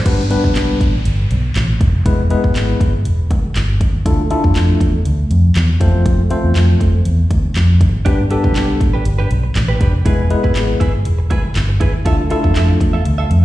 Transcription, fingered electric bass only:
0.06 G1
0.44 B1
0.56 B1
0.80 A1
1.06 G1
1.31 B1
1.56 A1
1.81 F1
2.06 E1
2.44 G#1
2.56 G#1
2.81 G1
3.06 E1
3.31 G#1
3.56 G1
3.81 D#2
4.06 D2
4.44 F2
4.56 F2
4.81 E2
5.06 D2
5.31 F2
5.56 E2
6.44 E2
6.56 F2
6.81 F2
7.05 E2
7.31 D2
7.56 F2
7.81 G#1
8.06 G1
8.44 B1
8.56 B1
8.80 A1
9.06 G1
9.31 B1
9.56 A1
9.81 F1
10.06 E1
10.44 G#1
10.55 G#1
10.80 G1
11.06 E1
11.31 G#1
11.56 G1
11.81 D#2
12.06 D2
12.44 F2
12.56 F2
12.81 E2
13.06 D2
13.31 F2

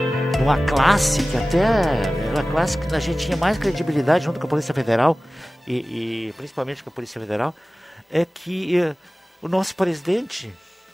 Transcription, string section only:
Already playing: C3 F3 A3 F4
0.34 B2 D3 G3 E4
3.74 C3 F3 A3 F4

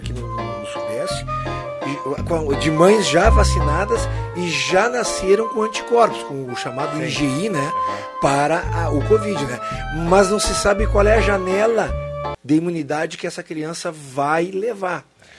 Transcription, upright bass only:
0.02 A#1
1.10 F1
2.18 G1
3.25 C2
3.96 A1
8.63 A1
9.71 E1
10.79 A1
11.89 D2

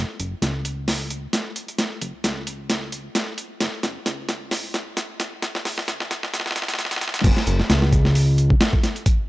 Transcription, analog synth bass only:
0.19 F#1
0.42 C#2
2.01 F#1
2.14 C#2
2.24 C#2
3.60 F#1
3.83 F#1
4.06 C#2
5.65 F#1
5.77 C#2
5.88 C#2
6.33 F#1
6.79 C#2
7.24 F#1
7.47 F#1
7.70 C#2

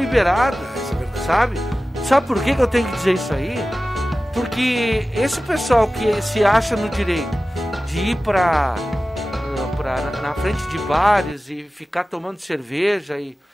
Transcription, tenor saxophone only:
Already playing: E4
0.36 D4
0.53 C#4
0.93 B3
2.36 A3
2.84 C#4
3.16 D4
3.56 E4
3.73 F#4
4.13 D4
5.57 B3
6.04 D4
6.35 E4
6.76 D4
6.93 C#4
7.33 B3
8.77 A3
9.25 C#4
9.57 D4
9.98 D4
10.14 C#4
10.54 F#4

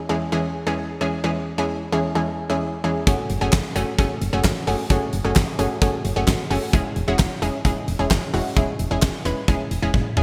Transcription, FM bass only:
3.07 F#1
3.30 F#1
3.41 F#1
3.53 F#1
3.76 F#1
3.98 F#1
4.21 F#1
4.33 F#1
4.44 G#1
4.67 F#1
4.90 F#1
5.13 F#1
5.24 F#1
5.36 F#1
5.59 F#1
5.82 F#1
6.05 F#1
6.16 F#1
6.28 G#1
6.50 F#1
6.73 E1
6.96 E1
7.08 E1
7.19 E1
7.42 E1
7.65 E1
7.88 E1
7.99 E1
8.11 F#1
8.34 E1
8.57 E1
8.79 E1
8.91 E1
9.03 E1
9.25 E1
9.48 E1
9.71 E1
9.82 E1
9.94 F#1
10.17 E1

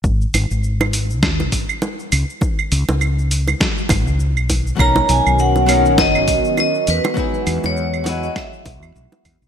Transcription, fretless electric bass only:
0.04 G#1
0.34 G#1
0.51 G#1
1.23 D#2
1.52 G#1
2.13 C#2
2.72 C#2
2.89 C#2
3.90 G#1
4.08 C#2
4.37 B1
4.79 B1
5.09 B1
5.26 B1
5.98 F#1
6.28 B1
6.88 E2
7.47 E2
7.64 E2
8.66 B1
8.82 E2
8.96 B1
9.25 E2
9.42 B1

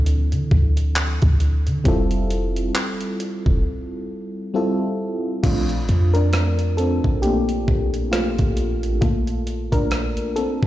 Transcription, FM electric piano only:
Already playing: F3 C4 D4 E4 A4
1.84 G3 C4 E4 F4 A4
4.54 G3 C4 E4 F4 A4
5.43 F3 A3 C4 D4 F4
6.14 D4 A#4
6.77 C4 A4
7.22 A3 A#3 C4 D4 G4
8.12 A3 F4
9.01 A3 A#3 F4 A4
9.72 D4 A#4
10.36 C4 A4

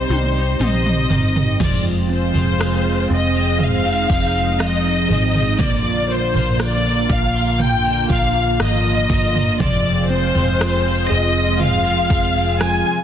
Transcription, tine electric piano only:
Already playing: C4 G4
0.60 C4
1.60 F3
2.10 C4
2.59 G#4
3.10 C4
3.59 G#4
4.09 F3
4.59 C4
5.09 G#4
5.59 A#3
6.09 F4
6.59 A#3
7.09 F4
7.59 A#3
8.09 F4
8.60 A#3
9.10 F4
9.60 F3
10.10 C4
10.60 F4
11.10 G#4
11.60 F4
12.10 G#4
12.60 F4

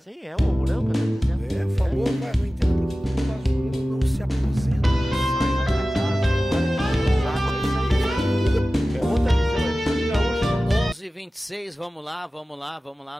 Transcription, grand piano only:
0.37 G3 B3 D4 E4
2.61 G3 B3 D4 F#4
4.82 B2 G3 D4 E4
5.67 G3 B3 D4 F#4
5.94 B2 G3 D4 G4
6.78 G3 B3 D4 E4
7.05 G3 B3 D4 F#5
7.90 G3 B3 D4 F#4
8.18 G3 B3 D4 E4
9.00 G3 A#3 D4 F4
10.13 G3 A#3 D4 F4
10.41 D3 G3 A#3 F4

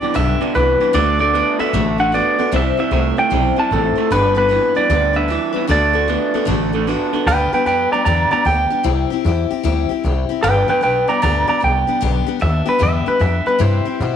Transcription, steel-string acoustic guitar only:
0.01 G3 B3 D4 G4
0.14 G2 D3 G3 B3 D4 G4
0.41 G3 B3 D4 G4
0.55 G3 B3 D4 G4
0.80 G3 B3 D4 G4
0.93 D3 A3 D4 F#4 A4
1.19 D4 F#4 A4
1.34 A3 D4 F#4 A4
1.59 D4 F#4 A4
1.73 D3 A3 D4 F#4 A4
1.98 D4 F#4 A4
2.12 A3 D4 F#4 A4
2.38 D4 F#4 A4
2.52 C3 G3 C4 E4 C5
2.77 C4 E4 C5
2.91 G3 C4 E4 C5
3.17 C4 E4 C5
3.30 C3 G3 C4 E4 C5
3.56 C4 E4 C5
3.71 G3 C4 E4 C5
3.96 C4 E4 C5
4.11 G2 D3 G3 B3 D4 B4
4.35 G3 B3 D4 B4
4.49 G3 B3 D4 B4
4.75 G3 B3 D4 B4
4.90 G2 D3 G3 B3 D4 B4
5.13 G3 B3 D4 B4
5.28 G3 B3 D4 B4
5.53 G3 B3 D4 B4
5.67 D3 A3 D4 F#4 A4
5.93 D4 F#4 A4
6.07 A3 D4 F#4 A4
6.34 D4 F#4 A4
6.45 D3 A3 D4 F#4 A4
6.73 D4 F#4 A4
6.87 A3 D4 F#4 A4
7.13 D4 F#4 A4
7.27 G2 D3 G3 B3 D4 G4
7.53 G3 B3 D4 G4
7.66 G3 B3 D4 G4
7.93 G3 B3 D4 G4
8.05 G2 D3 G3 B3 D4 G4
8.31 G3 B3 D4 G4
8.45 G3 B3 D4 G4
8.70 G3 B3 D4 G4
8.83 C3 G3 C4 E4 G4
9.10 C4 E4 G4
9.25 G3 C4 E4 G4
9.50 C4 E4 G4
9.63 C3 G3 C4 E4 G4
9.89 C4 E4 G4
10.04 G3 C4 E4 G4
10.29 C4 E4 G4
10.43 G2 D3 G3 B3 D4 G4
10.68 G3 B3 D4 G4
10.81 G3 B3 D4 G4
11.08 G3 B3 D4 G4
11.22 G2 D3 G3 B3 D4 G4
11.47 G3 B3 D4 G4
11.60 G3 B3 D4 G4
11.87 G3 B3 D4 G4
12.01 G2 D3 G3 B3 D4 G4
12.26 G3 B3 D4 G4
12.40 G3 B3 D4 G4
12.66 G3 B3 D4 G4
12.79 G2 D3 G3 B3 D4 G4
13.06 G3 B3 D4 G4
13.19 G3 B3 D4 G4
13.46 G3 B3 D4 G4
13.59 C3 G3 C4 E4 G4
13.85 C4 E4 G4
14.01 G3 C4 E4 G4

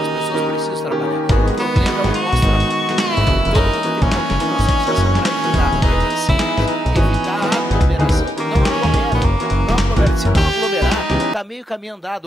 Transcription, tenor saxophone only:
Already playing: D#4
1.59 B3
2.15 F#4
3.00 E4
3.55 D#4
4.02 C#4
5.26 C#4
5.83 D#4
6.29 E4
6.68 D#4
6.97 C#4
7.44 B3
8.40 A#3
8.67 C#4
9.15 B3
9.25 A#3
10.37 G4
10.94 D#4

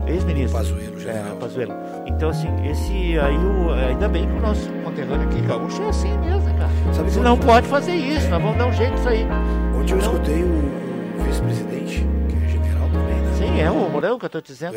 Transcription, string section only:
3.22 G#3 A#3 C4 C#4
6.25 C#3 D#3 F3 D#4
8.54 A3 C4
9.30 G#3 A#3 C#4
12.31 C#3 D#3 F3 D#4

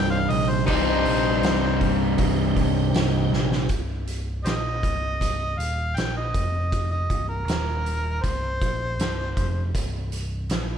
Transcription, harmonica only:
0.10 C5 F5
0.30 D#5
0.49 C5
0.66 D#4 G4 C5
4.45 G4 C5 D#5
5.58 F5
5.96 G5
6.17 D#5
6.91 D#5
7.29 A#4
8.23 C5

